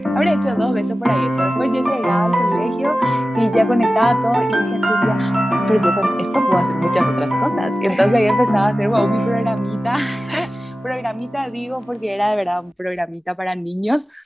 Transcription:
Already playing: G4 C5
0.05 G2
0.55 G3 C4 E4
1.05 C3 C5 C6
1.38 E5 C6 E6
1.55 A3 C4 F4
1.85 D5 D6
2.03 F3 C5 C6
2.33 B4 B5
2.51 A3 C4 F4 A4 A5
2.85 C5 C6
3.02 C3 B4 B5
3.35 A4 A5
3.53 G3 D4 F4 G4 G5
3.83 A4 A5
4.02 C3 B4 B5
4.34 A4 A5
4.52 G3 D4 F4 G5 G6
4.83 F5 C6 F6
5.02 C2 C3
5.34 E5 E6
5.50 C2 C3 D5 D6
5.83 E5 E6
6.02 A3 C4 F4 D5 D6
6.34 C5 C6
6.52 C2 C3 B4 B5
6.82 C5 C6
7.00 C3 D5 D6
7.31 B4 G5 B5
7.50 G3 D4 F4
7.99 C3 G4 G5
8.29 B4 B5
8.47 C#2 C#3
8.95 C3 G3 E4 G4 C5 E5 C6

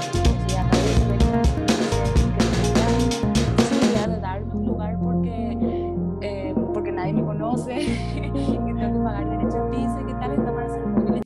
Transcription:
Already playing: C3 G3 G#3 F4
0.02 closed hi-hat
0.14 F1 F4, closed hi-hat, high bongo, high conga
0.25 A#1 C#3 G#3 A#3, kick, closed hi-hat
0.49 closed hi-hat
0.62 high conga
0.73 C#4, snare, open hi-hat
0.85 C#4, snare
0.97 A#3, kick, closed hi-hat, high conga
1.10 high bongo
1.20 A#1 A#3, kick, closed hi-hat
1.33 A#3, high conga
1.44 kick, closed hi-hat
1.57 D#4, low conga
1.68 snare, closed hi-hat, high conga
1.80 snare, high bongo
1.92 G#1 A#4, closed hi-hat
2.05 closed hi-hat, high conga
2.16 A#1 A#3, kick, closed hi-hat
2.40 snare, closed hi-hat, high bongo
2.52 snare, high conga, low conga
2.63 G#4, closed hi-hat
2.75 snare, closed hi-hat
2.87 A#4, snare
2.99 closed hi-hat, high bongo
3.11 closed hi-hat
3.23 G#3, high conga, low conga
3.34 C#2 A#3, snare, closed hi-hat
3.47 A#1, low conga
3.58 A#3, snare, closed hi-hat, high conga
3.71 C#4, snare
3.82 G#3, snare, closed hi-hat
3.94 G#3, snare, high bongo, high conga
4.06 F1 C3 F3 G3 G#3 F4, closed hi-hat
4.29 closed hi-hat
4.54 G#3, open hi-hat
4.67 G#3, snare
4.78 F3, closed hi-hat
5.01 F3, closed hi-hat
5.14 F3
5.25 closed hi-hat
5.38 A#3
5.49 closed hi-hat
5.62 snare
5.72 F4, closed hi-hat
5.86 closed hi-hat
5.96 F3 D#4, closed hi-hat
6.21 closed hi-hat
6.44 D#4, closed hi-hat
6.57 snare
6.68 F4, closed hi-hat
6.92 closed hi-hat
7.04 D#3
7.16 snare, closed hi-hat
7.39 D#4, closed hi-hat
7.52 D#3, snare
7.64 closed hi-hat
7.76 F4, closed hi-hat
7.87 A#1 C#3 A#3 F4, closed hi-hat
8.11 closed hi-hat
8.35 C#4, open hi-hat
8.47 C#4, snare
8.59 A#3, closed hi-hat
8.82 A#3, closed hi-hat
8.95 A#3
9.06 closed hi-hat
9.19 D#4
9.30 closed hi-hat
9.43 snare
9.53 A#4, closed hi-hat
9.67 closed hi-hat
9.77 A#3, closed hi-hat
10.02 closed hi-hat
10.25 G#4, closed hi-hat
10.38 snare
10.49 A#4, closed hi-hat
10.74 closed hi-hat
10.85 G#3
10.97 snare, open hi-hat
11.09 snare, open hi-hat

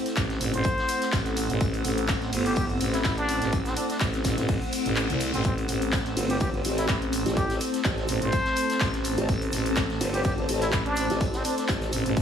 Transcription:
Already playing: A3 C4 E4 A4 C5 F#5
0.06 snare, closed hi-hat, shaker
0.16 A1, kick, snare, clap, ride, tambourine, shaker
0.30 snare, closed hi-hat
0.41 A1, open hi-hat, ride, tambourine, shaker
0.53 A1 C5, closed hi-hat, shaker
0.64 kick, ride, tambourine, shaker
0.78 snare, closed hi-hat
0.88 open hi-hat, ride, tambourine, shaker
1.01 snare, closed hi-hat, shaker
1.12 A1, kick, snare, clap, ride, tambourine, shaker
1.26 snare, closed hi-hat
1.37 open hi-hat, ride, tambourine, shaker
1.50 A1, closed hi-hat, shaker
1.61 A1, kick, ride, tambourine, shaker
1.74 closed hi-hat, shaker
1.84 A1, open hi-hat, ride, tambourine, shaker
1.97 closed hi-hat, shaker
2.08 kick, snare, clap, ride, tambourine, shaker
2.22 snare, closed hi-hat
2.33 G1, open hi-hat, ride, shaker
2.46 G4, closed hi-hat, shaker
2.56 G4, kick, ride, tambourine, shaker
2.70 closed hi-hat
2.81 A1, open hi-hat, ride, tambourine, shaker
2.94 E4, snare, closed hi-hat, shaker
3.04 A1 E4, kick, snare, clap, ride, tambourine, shaker
3.18 D4, closed hi-hat
3.29 open hi-hat, ride, tambourine, shaker
3.41 A1, snare, closed hi-hat, shaker
3.52 kick, ride, tambourine, shaker
3.65 C4, snare, closed hi-hat, shaker
3.77 D4, open hi-hat, ride, tambourine, shaker
3.89 D4, snare, closed hi-hat, shaker
4.00 A1, kick, snare, clap, ride, tambourine, shaker
4.13 snare, closed hi-hat, shaker
4.24 A1, kick, snare, open hi-hat, ride, tambourine, shaker
4.38 A1, snare, closed hi-hat, shaker
4.48 A1, kick, open hi-hat, ride, reverse cymbal, shaker
4.62 closed hi-hat, shaker
4.73 open hi-hat, ride, tambourine, shaker
4.85 A1, closed hi-hat, shaker
4.96 clap, ride, shaker
5.10 C2, closed hi-hat
5.20 snare, open hi-hat, ride, shaker
5.34 A1 C4, closed hi-hat, tambourine, shaker
5.45 A1 C4 A4, kick, ride, tambourine, shaker
5.58 closed hi-hat, shaker
5.68 A1, open hi-hat, ride, tambourine, shaker
5.76 A5
5.82 closed hi-hat, shaker
5.92 kick, snare, clap, ride, tambourine, shaker
6.06 snare, closed hi-hat
6.17 G1, open hi-hat, ride, shaker
6.30 G4, closed hi-hat, shaker
6.40 G4, kick, ride, tambourine, shaker
6.54 closed hi-hat
6.64 A1, open hi-hat, ride, tambourine, shaker
6.78 E4, snare, closed hi-hat, shaker
6.88 A1 E4, kick, snare, clap, ride, tambourine, shaker
7.02 closed hi-hat
7.13 open hi-hat, ride, tambourine, shaker
7.26 A1, snare, closed hi-hat, shaker
7.37 G4, kick, ride, tambourine, shaker
7.50 snare, closed hi-hat, shaker
7.61 open hi-hat, ride, tambourine, shaker
7.74 snare, closed hi-hat, shaker
7.84 A1, kick, snare, clap, ride, tambourine, shaker
7.98 snare, closed hi-hat
8.08 A1, open hi-hat, ride, tambourine, shaker
8.22 A1 C5, closed hi-hat, shaker
8.32 kick, ride, tambourine, shaker
8.46 snare, closed hi-hat
8.56 open hi-hat, ride, tambourine, shaker
8.70 snare, closed hi-hat, shaker
8.80 A1, kick, snare, clap, ride, tambourine, shaker
8.94 snare, closed hi-hat
9.04 open hi-hat, ride, tambourine, shaker
9.17 A1, closed hi-hat, shaker
9.28 A1, kick, ride, tambourine, shaker
9.42 closed hi-hat, shaker
9.52 A1, open hi-hat, ride, tambourine, shaker
9.66 closed hi-hat, shaker
9.76 kick, snare, clap, ride, tambourine, shaker
9.90 snare, closed hi-hat
10.01 G1, open hi-hat, ride, shaker
10.14 G4, closed hi-hat, shaker
10.24 G4, kick, ride, tambourine, shaker
10.38 closed hi-hat
10.49 A1, open hi-hat, ride, tambourine, shaker
10.61 E4, snare, closed hi-hat, shaker
10.72 A1 E4, kick, snare, clap, ride, tambourine, shaker
10.86 D4, closed hi-hat
10.96 open hi-hat, ride, tambourine, shaker
11.10 A1, snare, closed hi-hat, shaker
11.21 kick, ride, tambourine, shaker
11.33 C4, snare, closed hi-hat, shaker
11.44 D4, open hi-hat, ride, tambourine, shaker
11.57 D4, snare, closed hi-hat, shaker
11.68 A1, kick, snare, clap, ride, tambourine, shaker
11.81 snare, closed hi-hat, shaker
11.92 A1, open hi-hat, ride, tambourine, shaker
12.06 A1, closed hi-hat, shaker
12.17 A1, kick, ride, tambourine, shaker

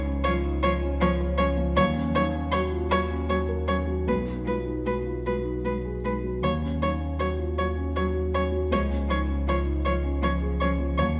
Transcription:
Already playing: C#2 C#4 D#4
0.05 C#4
0.24 F3 F4 C#5
0.45 D#4
0.63 F3 F4 C#5
0.82 C#4
1.01 F3 C#5
1.21 C#5
1.38 F3 C#4 C#5
1.57 F3
1.76 D#2 F#3 C#5
1.96 C#4
2.15 F#3 D#4 C#5
2.35 C#4
2.52 F#3 F#4 C#5
2.72 F4
2.89 F#3 F#4 C#5
3.10 C#4
3.29 F#3 C#5
3.48 A#4
3.67 F#3 C#4 C#5
3.87 F#3
4.07 B1 G#3 B4
4.27 D#4
4.45 G#3 F4 B4
4.66 D#4
4.85 G#3 F#4 B4
5.05 F4
5.25 G#3 F#4 B4
5.45 D#4
5.64 F#3 G#3 B4
5.85 G#4
6.04 G#3 D#4 B4
6.24 F#3
6.42 D#2 F#3 C#5
6.63 C#4
6.82 F#3 D#4 C#5
7.01 C#4
7.19 F#3 F#4 C#5
7.39 F4
7.57 F#3 F#4 C#5
7.77 C#4
7.96 F#3 C#5
8.14 F#4
8.34 F#3 C#4 C#5
8.52 F#3
8.71 C#2 F3 C#5
8.91 C#4
9.09 F3 D#4 C#5
9.28 C#4
9.47 F3 F4 C#5
9.66 D#4
9.85 F3 F4 C#5
10.04 C#4
10.22 F3 C#5
10.41 G#4
10.60 F3 C#4 C#5
10.79 F3
10.98 D#2 F#3 C#5

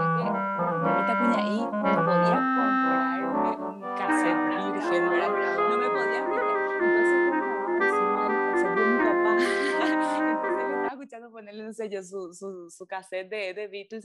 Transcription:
Already playing: E3
0.18 E3 G3 G#3 A#3
0.32 G3
0.54 E3 F3 G3 A#3
0.60 G3
0.66 F3
0.71 E3
0.79 F3 A#3 C#4
0.84 G3
1.18 F3 A#3 C#4
1.34 G#3
1.56 F3 A#3 C#4
1.71 G#3
1.80 F3 G3 G#3 C#4
1.96 E3
2.07 F3
2.19 F3 G#3 A#3
2.34 C4
2.55 F3 G#3 C#4
2.81 E3 G3 C4
3.18 E3 G3 C4
3.31 F#3 A3 D4
3.56 F#3 A3 D4
3.80 G3 B3 D5
4.08 D#4
4.59 D4
4.80 G#3 C4 F4
4.84 F4
5.08 F4
5.20 G4
5.26 G#4
5.33 G4
5.58 G#4
5.80 G3 C4 D#4
5.94 G4
6.21 G4
6.26 F4
6.30 G#4
6.37 B4
6.42 G#4
6.55 G4
6.68 G4
6.78 G#3 C4 D#4 F4
7.30 D#4
7.41 G4
7.67 F4
7.76 G3 B3 D4 G4
7.92 G#4
8.16 G#4
8.28 G4
8.53 F4
8.64 G4
8.74 G#3 C4 F4 G4
8.98 D#4 F4
9.05 D#4 F4
9.45 G4
9.70 G3 C4 D#4
9.82 D#4
10.06 D4
10.19 D#4
10.43 G4
10.49 F4
10.54 G4
10.68 G3 B3 D4

